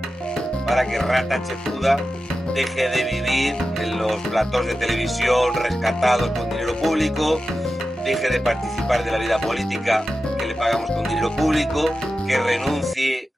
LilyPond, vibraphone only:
\new Staff \with { instrumentName = "Vibraphone" } { \time 4/4 \key f \minor \tempo 4 = 185 c''8 ees''4. g''8 f''8 ees''8 c''8~ | c''8 r2 r8 des''8 c''8~ | c''8 ees''4. g''8 f''8 ees''8 c''8~ | c''8 r2 r8 ees''8 f''8~ |
f''8 aes''4 r8 f''8 ees''4 des''8~ | des''2~ des''8 r8 des''8 c''8~ | c''8 ees''4 r8 g''8 aes''8 f''8 g''8~ | g''2~ g''8 r8 e''8 des''8~ |
des''8 f''4. aes''8 g''8 f''8 e''8~ | e''8 g''4. bes''8 g''8 des''8 c''8 | }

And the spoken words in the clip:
para que Rata Chepuda deje de vivir en los platós de televisión rescatados con dinero público, deje de participar de la vida política que le pagamos con dinero público, que renuncie